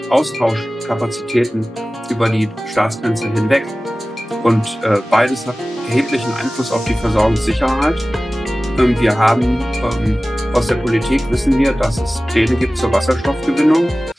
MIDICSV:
0, 0, Header, 1, 8, 480
1, 0, Start_track
1, 0, Tempo, 638298
1, 1324, Time_signature, 4, 2, 24, 8
1, 10619, End_track
2, 0, Start_track
2, 0, Title_t, "Electric slide guitar"
2, 0, Program_c, 0, 29
2, 0, Note_on_c, 0, 67, 78
2, 326, Note_off_c, 0, 67, 0
2, 356, Note_on_c, 0, 68, 72
2, 1050, Note_off_c, 0, 68, 0
2, 5168, Note_on_c, 0, 70, 106
2, 5389, Note_off_c, 0, 70, 0
2, 5405, Note_on_c, 0, 68, 87
2, 5643, Note_on_c, 0, 72, 106
2, 5652, Note_off_c, 0, 68, 0
2, 5882, Note_off_c, 0, 72, 0
2, 5885, Note_on_c, 0, 70, 93
2, 6108, Note_off_c, 0, 70, 0
2, 6119, Note_on_c, 0, 68, 96
2, 6358, Note_off_c, 0, 68, 0
2, 6361, Note_on_c, 0, 67, 88
2, 6600, Note_off_c, 0, 67, 0
2, 6603, Note_on_c, 0, 68, 99
2, 7054, Note_off_c, 0, 68, 0
2, 7080, Note_on_c, 0, 70, 99
2, 8732, Note_off_c, 0, 70, 0
2, 9243, Note_on_c, 0, 67, 93
2, 9589, Note_off_c, 0, 67, 0
2, 9589, Note_on_c, 0, 65, 93
2, 9694, Note_off_c, 0, 65, 0
2, 9723, Note_on_c, 0, 72, 100
2, 9788, Note_off_c, 0, 72, 0
2, 9966, Note_on_c, 0, 70, 104
2, 10339, Note_on_c, 0, 72, 98
2, 10350, Note_off_c, 0, 70, 0
2, 10619, Note_off_c, 0, 72, 0
2, 10619, End_track
3, 0, Start_track
3, 0, Title_t, "Kora"
3, 0, Program_c, 1, 46
3, 1325, Note_on_c, 1, 58, 75
3, 1456, Note_on_c, 1, 61, 68
3, 1935, Note_on_c, 1, 67, 88
3, 2281, Note_on_c, 1, 53, 73
3, 2413, Note_off_c, 1, 61, 0
3, 2416, Note_on_c, 1, 61, 65
3, 2518, Note_on_c, 1, 70, 62
3, 2760, Note_on_c, 1, 55, 68
3, 2776, Note_off_c, 1, 58, 0
3, 2891, Note_off_c, 1, 70, 0
3, 2894, Note_on_c, 1, 70, 69
3, 2997, Note_off_c, 1, 67, 0
3, 3239, Note_on_c, 1, 58, 71
3, 3372, Note_off_c, 1, 61, 0
3, 3375, Note_on_c, 1, 61, 70
3, 3851, Note_off_c, 1, 70, 0
3, 3855, Note_on_c, 1, 67, 90
3, 4041, Note_off_c, 1, 53, 0
3, 4201, Note_on_c, 1, 53, 73
3, 4335, Note_off_c, 1, 61, 0
3, 4338, Note_on_c, 1, 61, 67
3, 4440, Note_off_c, 1, 58, 0
3, 4443, Note_on_c, 1, 58, 86
3, 4519, Note_off_c, 1, 55, 0
3, 4679, Note_on_c, 1, 70, 72
3, 4812, Note_on_c, 1, 65, 91
3, 4917, Note_off_c, 1, 67, 0
3, 5052, Note_off_c, 1, 58, 0
3, 5055, Note_on_c, 1, 58, 71
3, 5157, Note_off_c, 1, 58, 0
3, 5160, Note_on_c, 1, 58, 84
3, 5202, Note_off_c, 1, 53, 0
3, 5292, Note_off_c, 1, 61, 0
3, 5295, Note_on_c, 1, 61, 76
3, 5636, Note_off_c, 1, 70, 0
3, 5778, Note_on_c, 1, 68, 104
3, 5950, Note_off_c, 1, 65, 0
3, 6125, Note_on_c, 1, 53, 81
3, 6256, Note_off_c, 1, 61, 0
3, 6259, Note_on_c, 1, 61, 76
3, 6365, Note_on_c, 1, 70, 70
3, 6604, Note_on_c, 1, 56, 82
3, 6611, Note_off_c, 1, 58, 0
3, 6735, Note_off_c, 1, 70, 0
3, 6738, Note_on_c, 1, 70, 81
3, 6804, Note_off_c, 1, 68, 0
3, 7084, Note_on_c, 1, 58, 82
3, 7216, Note_off_c, 1, 61, 0
3, 7219, Note_on_c, 1, 61, 75
3, 7695, Note_off_c, 1, 70, 0
3, 7698, Note_on_c, 1, 68, 98
3, 7884, Note_off_c, 1, 53, 0
3, 8044, Note_on_c, 1, 53, 83
3, 8175, Note_off_c, 1, 61, 0
3, 8178, Note_on_c, 1, 61, 74
3, 8284, Note_on_c, 1, 70, 76
3, 8364, Note_off_c, 1, 56, 0
3, 8523, Note_on_c, 1, 56, 82
3, 8535, Note_off_c, 1, 58, 0
3, 8656, Note_off_c, 1, 70, 0
3, 8659, Note_on_c, 1, 70, 80
3, 8724, Note_off_c, 1, 68, 0
3, 9004, Note_on_c, 1, 58, 84
3, 9042, Note_off_c, 1, 53, 0
3, 9042, Note_off_c, 1, 56, 0
3, 9133, Note_off_c, 1, 61, 0
3, 9136, Note_on_c, 1, 61, 81
3, 9616, Note_off_c, 1, 70, 0
3, 9619, Note_on_c, 1, 67, 104
3, 9963, Note_on_c, 1, 53, 83
3, 10093, Note_off_c, 1, 61, 0
3, 10096, Note_on_c, 1, 61, 75
3, 10205, Note_on_c, 1, 70, 72
3, 10445, Note_on_c, 1, 55, 81
3, 10455, Note_off_c, 1, 58, 0
3, 10580, Note_off_c, 1, 70, 0
3, 10583, Note_on_c, 1, 70, 73
3, 10619, Note_off_c, 1, 53, 0
3, 10619, Note_off_c, 1, 55, 0
3, 10619, Note_off_c, 1, 61, 0
3, 10619, Note_off_c, 1, 67, 0
3, 10619, Note_off_c, 1, 70, 0
3, 10619, End_track
4, 0, Start_track
4, 0, Title_t, "Synth drone"
4, 0, Program_c, 2, 95
4, 0, Note_on_c, 2, 46, 78
4, 0, Note_on_c, 2, 53, 72
4, 0, Note_on_c, 2, 58, 69
4, 0, Note_on_c, 2, 61, 82
4, 1293, Note_off_c, 2, 46, 0
4, 1293, Note_off_c, 2, 53, 0
4, 1293, Note_off_c, 2, 61, 0
4, 1307, Note_off_c, 2, 58, 0
4, 1325, Note_on_c, 2, 51, 78
4, 1326, Note_on_c, 2, 58, 74
4, 1326, Note_on_c, 2, 65, 73
4, 1328, Note_on_c, 2, 67, 90
4, 3226, Note_off_c, 2, 65, 0
4, 3247, Note_on_c, 2, 63, 67
4, 5134, Note_off_c, 2, 51, 0
4, 5135, Note_off_c, 2, 58, 0
4, 5136, Note_off_c, 2, 67, 0
4, 5146, Note_off_c, 2, 63, 0
4, 5163, Note_on_c, 2, 58, 73
4, 5166, Note_on_c, 2, 61, 95
4, 5167, Note_on_c, 2, 56, 81
4, 8975, Note_off_c, 2, 61, 0
4, 8976, Note_off_c, 2, 56, 0
4, 9005, Note_on_c, 2, 51, 85
4, 9007, Note_on_c, 2, 65, 81
4, 9007, Note_on_c, 2, 79, 95
4, 10619, Note_off_c, 2, 51, 0
4, 10619, Note_off_c, 2, 58, 0
4, 10619, Note_off_c, 2, 65, 0
4, 10619, Note_off_c, 2, 79, 0
4, 10619, End_track
5, 0, Start_track
5, 0, Title_t, "Analog synth bass"
5, 0, Program_c, 3, 38
5, 5164, Note_on_c, 3, 34, 93
5, 6329, Note_off_c, 3, 34, 0
5, 6368, Note_on_c, 3, 32, 85
5, 6811, Note_off_c, 3, 32, 0
5, 7082, Note_on_c, 3, 34, 97
5, 7413, Note_off_c, 3, 34, 0
5, 7458, Note_on_c, 3, 34, 98
5, 8009, Note_off_c, 3, 34, 0
5, 8285, Note_on_c, 3, 29, 98
5, 8970, Note_off_c, 3, 29, 0
5, 9003, Note_on_c, 3, 39, 96
5, 9334, Note_off_c, 3, 39, 0
5, 9378, Note_on_c, 3, 39, 99
5, 9929, Note_off_c, 3, 39, 0
5, 10619, End_track
6, 0, Start_track
6, 0, Title_t, "Impact"
6, 0, Program_c, 4, 103
6, 5164, Note_on_c, 4, 60, 77
6, 7084, Note_off_c, 4, 60, 0
6, 10619, End_track
7, 0, Start_track
7, 0, Title_t, "Riser"
7, 0, Program_c, 5, 103
7, 1325, Note_on_c, 5, 60, 64
7, 5164, Note_off_c, 5, 60, 0
7, 10619, End_track
8, 0, Start_track
8, 0, Title_t, "Drums"
8, 22, Note_on_c, 9, 82, 28
8, 97, Note_off_c, 9, 82, 0
8, 129, Note_on_c, 9, 82, 74
8, 205, Note_off_c, 9, 82, 0
8, 260, Note_on_c, 9, 75, 62
8, 264, Note_on_c, 9, 82, 28
8, 335, Note_off_c, 9, 75, 0
8, 339, Note_off_c, 9, 82, 0
8, 371, Note_on_c, 9, 82, 39
8, 446, Note_off_c, 9, 82, 0
8, 608, Note_on_c, 9, 82, 75
8, 683, Note_off_c, 9, 82, 0
8, 742, Note_on_c, 9, 82, 29
8, 817, Note_off_c, 9, 82, 0
8, 847, Note_on_c, 9, 82, 42
8, 922, Note_off_c, 9, 82, 0
8, 976, Note_on_c, 9, 75, 70
8, 980, Note_on_c, 9, 82, 28
8, 1051, Note_off_c, 9, 75, 0
8, 1055, Note_off_c, 9, 82, 0
8, 1085, Note_on_c, 9, 82, 70
8, 1160, Note_off_c, 9, 82, 0
8, 1221, Note_on_c, 9, 82, 30
8, 1297, Note_off_c, 9, 82, 0
8, 1326, Note_on_c, 9, 82, 39
8, 1401, Note_off_c, 9, 82, 0
8, 1461, Note_on_c, 9, 82, 28
8, 1536, Note_off_c, 9, 82, 0
8, 1567, Note_on_c, 9, 82, 73
8, 1642, Note_off_c, 9, 82, 0
8, 1696, Note_on_c, 9, 75, 64
8, 1700, Note_on_c, 9, 82, 32
8, 1771, Note_off_c, 9, 75, 0
8, 1775, Note_off_c, 9, 82, 0
8, 1810, Note_on_c, 9, 82, 39
8, 1885, Note_off_c, 9, 82, 0
8, 1942, Note_on_c, 9, 82, 31
8, 2017, Note_off_c, 9, 82, 0
8, 2048, Note_on_c, 9, 82, 77
8, 2123, Note_off_c, 9, 82, 0
8, 2183, Note_on_c, 9, 82, 32
8, 2258, Note_off_c, 9, 82, 0
8, 2290, Note_on_c, 9, 82, 37
8, 2365, Note_off_c, 9, 82, 0
8, 2418, Note_on_c, 9, 75, 66
8, 2493, Note_off_c, 9, 75, 0
8, 2528, Note_on_c, 9, 82, 69
8, 2604, Note_off_c, 9, 82, 0
8, 2662, Note_on_c, 9, 82, 30
8, 2738, Note_off_c, 9, 82, 0
8, 2769, Note_on_c, 9, 82, 41
8, 2844, Note_off_c, 9, 82, 0
8, 2906, Note_on_c, 9, 82, 31
8, 2981, Note_off_c, 9, 82, 0
8, 3008, Note_on_c, 9, 82, 67
8, 3083, Note_off_c, 9, 82, 0
8, 3137, Note_on_c, 9, 75, 64
8, 3141, Note_on_c, 9, 82, 31
8, 3212, Note_off_c, 9, 75, 0
8, 3216, Note_off_c, 9, 82, 0
8, 3248, Note_on_c, 9, 82, 40
8, 3323, Note_off_c, 9, 82, 0
8, 3382, Note_on_c, 9, 82, 28
8, 3457, Note_off_c, 9, 82, 0
8, 3486, Note_on_c, 9, 82, 68
8, 3561, Note_off_c, 9, 82, 0
8, 3620, Note_on_c, 9, 82, 31
8, 3695, Note_off_c, 9, 82, 0
8, 3724, Note_on_c, 9, 82, 41
8, 3799, Note_off_c, 9, 82, 0
8, 3857, Note_on_c, 9, 75, 71
8, 3861, Note_on_c, 9, 82, 30
8, 3932, Note_off_c, 9, 75, 0
8, 3936, Note_off_c, 9, 82, 0
8, 3967, Note_on_c, 9, 82, 75
8, 4042, Note_off_c, 9, 82, 0
8, 4101, Note_on_c, 9, 82, 31
8, 4176, Note_off_c, 9, 82, 0
8, 4207, Note_on_c, 9, 82, 39
8, 4282, Note_off_c, 9, 82, 0
8, 4446, Note_on_c, 9, 82, 68
8, 4521, Note_off_c, 9, 82, 0
8, 4576, Note_on_c, 9, 75, 65
8, 4580, Note_on_c, 9, 82, 31
8, 4651, Note_off_c, 9, 75, 0
8, 4655, Note_off_c, 9, 82, 0
8, 4689, Note_on_c, 9, 82, 41
8, 4764, Note_off_c, 9, 82, 0
8, 4823, Note_on_c, 9, 82, 30
8, 4898, Note_off_c, 9, 82, 0
8, 4926, Note_on_c, 9, 82, 71
8, 5001, Note_off_c, 9, 82, 0
8, 5060, Note_on_c, 9, 82, 31
8, 5135, Note_off_c, 9, 82, 0
8, 5163, Note_on_c, 9, 75, 78
8, 5164, Note_on_c, 9, 36, 104
8, 5167, Note_on_c, 9, 82, 41
8, 5238, Note_off_c, 9, 75, 0
8, 5239, Note_off_c, 9, 36, 0
8, 5242, Note_off_c, 9, 82, 0
8, 5302, Note_on_c, 9, 82, 30
8, 5377, Note_off_c, 9, 82, 0
8, 5406, Note_on_c, 9, 82, 83
8, 5481, Note_off_c, 9, 82, 0
8, 5535, Note_on_c, 9, 46, 57
8, 5540, Note_on_c, 9, 82, 33
8, 5611, Note_off_c, 9, 46, 0
8, 5615, Note_off_c, 9, 82, 0
8, 5643, Note_on_c, 9, 36, 100
8, 5647, Note_on_c, 9, 82, 42
8, 5719, Note_off_c, 9, 36, 0
8, 5722, Note_off_c, 9, 82, 0
8, 5775, Note_on_c, 9, 46, 49
8, 5779, Note_on_c, 9, 82, 32
8, 5850, Note_off_c, 9, 46, 0
8, 5854, Note_off_c, 9, 82, 0
8, 5880, Note_on_c, 9, 75, 79
8, 5884, Note_on_c, 9, 82, 88
8, 5955, Note_off_c, 9, 75, 0
8, 5959, Note_off_c, 9, 82, 0
8, 6014, Note_on_c, 9, 46, 59
8, 6019, Note_on_c, 9, 82, 33
8, 6090, Note_off_c, 9, 46, 0
8, 6094, Note_off_c, 9, 82, 0
8, 6122, Note_on_c, 9, 37, 76
8, 6123, Note_on_c, 9, 36, 107
8, 6126, Note_on_c, 9, 82, 42
8, 6197, Note_off_c, 9, 37, 0
8, 6198, Note_off_c, 9, 36, 0
8, 6201, Note_off_c, 9, 82, 0
8, 6257, Note_on_c, 9, 46, 45
8, 6332, Note_off_c, 9, 46, 0
8, 6367, Note_on_c, 9, 82, 77
8, 6443, Note_off_c, 9, 82, 0
8, 6495, Note_on_c, 9, 46, 55
8, 6499, Note_on_c, 9, 82, 30
8, 6570, Note_off_c, 9, 46, 0
8, 6574, Note_off_c, 9, 82, 0
8, 6601, Note_on_c, 9, 75, 79
8, 6603, Note_on_c, 9, 36, 110
8, 6605, Note_on_c, 9, 82, 47
8, 6677, Note_off_c, 9, 75, 0
8, 6678, Note_off_c, 9, 36, 0
8, 6681, Note_off_c, 9, 82, 0
8, 6739, Note_on_c, 9, 82, 30
8, 6815, Note_off_c, 9, 82, 0
8, 6843, Note_on_c, 9, 82, 81
8, 6919, Note_off_c, 9, 82, 0
8, 6976, Note_on_c, 9, 46, 59
8, 6980, Note_on_c, 9, 82, 32
8, 7051, Note_off_c, 9, 46, 0
8, 7055, Note_off_c, 9, 82, 0
8, 7082, Note_on_c, 9, 36, 104
8, 7086, Note_on_c, 9, 82, 42
8, 7157, Note_off_c, 9, 36, 0
8, 7161, Note_off_c, 9, 82, 0
8, 7221, Note_on_c, 9, 82, 31
8, 7296, Note_off_c, 9, 82, 0
8, 7320, Note_on_c, 9, 75, 81
8, 7324, Note_on_c, 9, 82, 78
8, 7395, Note_off_c, 9, 75, 0
8, 7399, Note_off_c, 9, 82, 0
8, 7455, Note_on_c, 9, 46, 53
8, 7459, Note_on_c, 9, 82, 35
8, 7530, Note_off_c, 9, 46, 0
8, 7535, Note_off_c, 9, 82, 0
8, 7563, Note_on_c, 9, 36, 104
8, 7565, Note_on_c, 9, 82, 47
8, 7638, Note_off_c, 9, 36, 0
8, 7641, Note_off_c, 9, 82, 0
8, 7694, Note_on_c, 9, 46, 44
8, 7699, Note_on_c, 9, 82, 32
8, 7770, Note_off_c, 9, 46, 0
8, 7774, Note_off_c, 9, 82, 0
8, 7806, Note_on_c, 9, 82, 88
8, 7881, Note_off_c, 9, 82, 0
8, 7935, Note_on_c, 9, 46, 59
8, 7939, Note_on_c, 9, 82, 34
8, 8010, Note_off_c, 9, 46, 0
8, 8014, Note_off_c, 9, 82, 0
8, 8038, Note_on_c, 9, 37, 78
8, 8038, Note_on_c, 9, 75, 74
8, 8042, Note_on_c, 9, 36, 105
8, 8042, Note_on_c, 9, 82, 45
8, 8114, Note_off_c, 9, 37, 0
8, 8114, Note_off_c, 9, 75, 0
8, 8118, Note_off_c, 9, 36, 0
8, 8118, Note_off_c, 9, 82, 0
8, 8174, Note_on_c, 9, 46, 45
8, 8249, Note_off_c, 9, 46, 0
8, 8284, Note_on_c, 9, 82, 84
8, 8359, Note_off_c, 9, 82, 0
8, 8411, Note_on_c, 9, 46, 56
8, 8415, Note_on_c, 9, 82, 34
8, 8486, Note_off_c, 9, 46, 0
8, 8491, Note_off_c, 9, 82, 0
8, 8522, Note_on_c, 9, 36, 116
8, 8522, Note_on_c, 9, 82, 51
8, 8597, Note_off_c, 9, 36, 0
8, 8598, Note_off_c, 9, 82, 0
8, 8658, Note_on_c, 9, 82, 33
8, 8734, Note_off_c, 9, 82, 0
8, 8759, Note_on_c, 9, 75, 74
8, 8763, Note_on_c, 9, 82, 81
8, 8834, Note_off_c, 9, 75, 0
8, 8839, Note_off_c, 9, 82, 0
8, 8897, Note_on_c, 9, 46, 57
8, 8901, Note_on_c, 9, 82, 36
8, 8972, Note_off_c, 9, 46, 0
8, 8976, Note_off_c, 9, 82, 0
8, 9003, Note_on_c, 9, 36, 112
8, 9006, Note_on_c, 9, 82, 44
8, 9078, Note_off_c, 9, 36, 0
8, 9082, Note_off_c, 9, 82, 0
8, 9141, Note_on_c, 9, 82, 32
8, 9216, Note_off_c, 9, 82, 0
8, 9248, Note_on_c, 9, 82, 89
8, 9323, Note_off_c, 9, 82, 0
8, 9378, Note_on_c, 9, 46, 51
8, 9382, Note_on_c, 9, 82, 37
8, 9453, Note_off_c, 9, 46, 0
8, 9457, Note_off_c, 9, 82, 0
8, 9483, Note_on_c, 9, 36, 117
8, 9483, Note_on_c, 9, 75, 80
8, 9487, Note_on_c, 9, 82, 44
8, 9558, Note_off_c, 9, 75, 0
8, 9559, Note_off_c, 9, 36, 0
8, 9562, Note_off_c, 9, 82, 0
8, 9618, Note_on_c, 9, 46, 43
8, 9622, Note_on_c, 9, 82, 33
8, 9693, Note_off_c, 9, 46, 0
8, 9697, Note_off_c, 9, 82, 0
8, 9728, Note_on_c, 9, 82, 88
8, 9804, Note_off_c, 9, 82, 0
8, 9858, Note_on_c, 9, 46, 55
8, 9862, Note_on_c, 9, 82, 36
8, 9933, Note_off_c, 9, 46, 0
8, 9937, Note_off_c, 9, 82, 0
8, 9963, Note_on_c, 9, 37, 80
8, 9964, Note_on_c, 9, 36, 110
8, 9968, Note_on_c, 9, 82, 45
8, 10039, Note_off_c, 9, 36, 0
8, 10039, Note_off_c, 9, 37, 0
8, 10043, Note_off_c, 9, 82, 0
8, 10099, Note_on_c, 9, 46, 43
8, 10174, Note_off_c, 9, 46, 0
8, 10204, Note_on_c, 9, 75, 76
8, 10208, Note_on_c, 9, 82, 89
8, 10279, Note_off_c, 9, 75, 0
8, 10284, Note_off_c, 9, 82, 0
8, 10338, Note_on_c, 9, 46, 56
8, 10342, Note_on_c, 9, 82, 32
8, 10413, Note_off_c, 9, 46, 0
8, 10417, Note_off_c, 9, 82, 0
8, 10444, Note_on_c, 9, 36, 116
8, 10447, Note_on_c, 9, 82, 49
8, 10519, Note_off_c, 9, 36, 0
8, 10523, Note_off_c, 9, 82, 0
8, 10581, Note_on_c, 9, 82, 36
8, 10619, Note_off_c, 9, 82, 0
8, 10619, End_track
0, 0, End_of_file